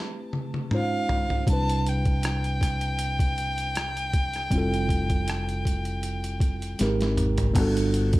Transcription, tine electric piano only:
Already playing: A3 C4 E4 G4 B4
0.71 G#3 C#4 D#4 F4 C5
1.46 G3 C4 D4
1.51 E4 B4
4.50 G3 C4 E4
4.55 F4 A4
6.79 G#3 C4 D#4 G4 A#4
7.54 G3 B3
7.58 D4 F#4 A4

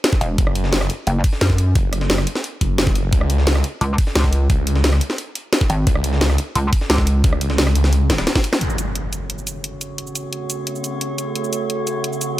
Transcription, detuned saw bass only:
0.38 F#1
1.75 F#1
2.61 F#1
2.95 F#1
3.13 C#2
4.50 C#2
5.87 C#2
7.24 C#2
7.75 C#2

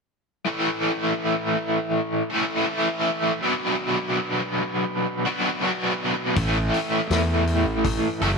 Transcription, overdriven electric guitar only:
0.45 A2 E3 A3 C#4 A4
2.30 A2 E3 A3 C#4 A4
2.67 A2 E3 A3 C#4 A4
3.41 B2 F#3 B3 D4 F#4
5.26 B2 F#3 B3 D4 F#4
5.62 B2 F#3 B3 D4 F#4
6.36 A2 E3 A3 C#4 A4
8.22 A2 E3 A3 C#4 A4

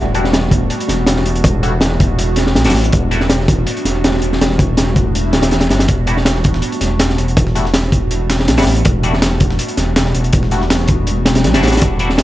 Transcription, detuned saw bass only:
Already playing: E1
0.89 E1
1.26 E1
1.44 E1
2.18 E1
2.55 B1
2.65 E1
2.74 A1
2.93 E1
3.85 E1
4.22 E1
4.41 E1
5.15 E1
5.33 D1
5.43 E1
5.70 G1
5.88 E1
6.81 E1
7.18 E1
7.37 E1
8.11 E1
8.48 B1
8.58 E1
8.66 A1
8.86 E1
9.77 E1
10.14 E1
10.33 E1
11.07 E1
11.44 B1
11.54 E1
11.63 A1
11.82 E1

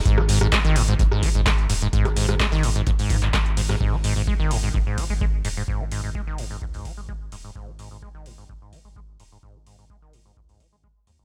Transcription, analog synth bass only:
0.06 G#1
0.65 G#1
0.99 F#1
1.23 G#1
1.35 G#1
1.70 D#1
1.93 G#1
2.52 G#1
3.10 G#2
3.22 G#1
3.81 G#1
4.40 G#1
4.74 F#1
4.98 G#1
5.10 G#1
5.45 D#1
5.68 G#1
6.27 G#1
6.62 C#2
6.97 G#1
7.32 D#1
7.56 G#1
8.15 G#1
8.49 F#1
8.73 G#1
8.85 G#1
9.20 D#1
9.43 G#1
10.02 G#1
10.37 C#2
10.60 G#1
11.07 D#2

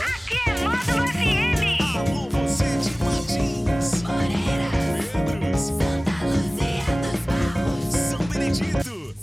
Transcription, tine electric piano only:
0.60 G#3 C#4 F4
0.88 G#3 C#4 F4
1.27 G#3 C#4 F#4
1.94 G#3 C#4 F4
2.73 G#3 C#4 F4
3.00 G#3 C#4 F4
3.39 G#3 C#4 F4
4.07 G#3 C#4 F4
4.87 G#3 C#4 F4
5.14 G#3 C#4 D#4
5.53 G#3 C#4 G#4
6.20 G#3 C#4 F4
7.00 G#3 C#4 F4
7.27 G#3 C#4 F4
7.65 G#3 C#4 F4
8.34 G#3 C#4 F4

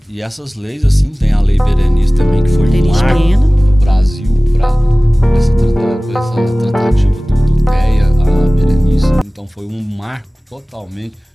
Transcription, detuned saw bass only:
0.83 G1
1.21 D1
3.11 G1
3.87 G1
4.25 D1
6.91 G1
7.29 D1

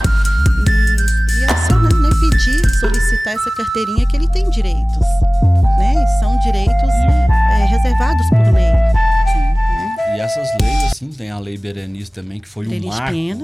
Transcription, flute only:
0.04 F6
0.25 F6
0.66 A6
0.98 G6
1.29 A6
1.70 E6
1.91 E6
2.32 A6
2.64 G6
2.94 A6
3.35 E6
3.56 E6
3.97 G5
4.29 F5
4.60 G5
5.01 F5
5.22 F5
5.63 G5
5.95 F5
6.25 G5
6.66 F5
6.87 F5
7.29 A5
7.60 G5
7.91 A5
8.32 E5
8.53 E5
8.94 A5
9.26 G5
9.56 A5
9.98 E5
10.18 E5
10.60 G5

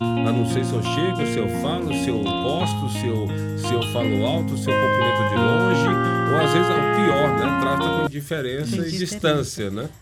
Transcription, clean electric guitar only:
Already playing: A#2 F4
0.17 C#4
0.50 F3
0.85 F4
1.19 A#3
1.54 F2
1.91 C#4
2.26 F4
2.60 G#2 G#4
2.95 D#4
3.29 D#3
3.64 F4
3.82 G#4
4.01 C4
4.34 G#2
4.68 D#4
5.01 G#4
5.36 A#2 F4
5.72 C#4
6.05 F3
6.41 F4
6.75 G#3
7.10 F2
7.44 C#4
7.81 F4

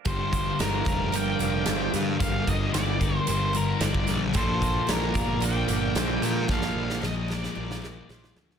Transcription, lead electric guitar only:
0.08 C5
0.60 A#4
1.15 G5
2.20 F5
2.48 D#5
2.73 D5
3.17 C5
3.28 C5
3.57 A#4
3.82 D5
4.36 C5
4.90 A#4
5.44 G5
6.51 F5
7.05 D#5
7.33 D5

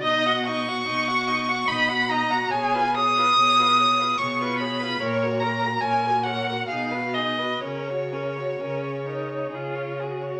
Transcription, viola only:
0.04 D#4
0.26 F#4
0.47 D#4
0.67 F#4
0.87 D#4
1.08 F#4
1.28 D#4
1.49 F#4
1.70 D#4
1.89 F#4
2.10 D#4
2.31 F#4
2.54 G#4
2.75 F4
2.97 G#4
3.18 F4
3.38 G#4
3.59 F4
3.79 G#4
3.99 F4
4.21 G#4
4.41 F4
4.61 G#4
4.82 F4
5.02 A#4
5.24 F#4
5.43 A#4
5.64 F#4
5.84 A#4
6.06 F#4
6.26 A#4
6.50 F#4
6.73 D#4
6.94 F#4
7.17 D#4
7.41 F#4
7.65 C#4
7.90 F#4
8.12 C#4
8.38 F#4
8.62 C#4
9.08 D#4
9.55 F4
10.01 F#4

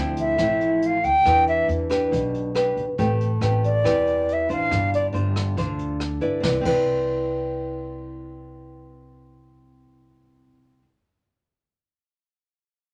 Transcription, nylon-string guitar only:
Already playing: D3 F3 C4 E4
0.38 A2 F3 C4 E4
1.25 E3 D4 G4 B4
1.90 D4 G4 B4
2.11 B2
2.55 D4 G4 B4
2.98 A3 C4 G4 B4
3.41 C4 G4 B4
3.84 E3 C4 G4 B4
4.49 D4 F4 C5
4.71 G3
5.13 D4 F4 C5
5.57 D3 D4 F4 C5
6.21 E4 B4 D5
6.40 C4 E4
6.45 B4 D5
6.61 C4 E4
6.66 B4 D5

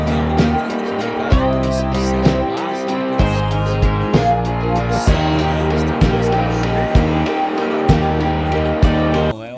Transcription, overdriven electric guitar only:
Already playing: D#3 A#3
0.06 G3
0.37 A#3
0.69 G3
0.99 A#3
1.32 C3
1.94 G3
2.25 C4
2.56 G3
2.89 C4
3.19 G#2
3.83 G#3
4.14 A#2
4.46 F3
4.77 A#3
5.07 D#3 G3 A#3 D#4 G4
5.39 A#3 D#4 G4
5.71 G3 A#3 D#4 G4
6.02 A#3 D#4 G4
6.33 G3 A#3 D#4 G4
6.63 A#3 D#4 G4
6.94 D#3 G3 A#3 D#4 G4
7.27 A#3 D#4 G4
7.57 G3 A#3 D#4 G4
7.89 A#3 D#4 G4
8.20 G3 A#3 D#4 G4
8.51 A#3 D#4 G4
8.82 D#3 G3 A#3 D#4 G4
9.14 A#3 D#4 G4

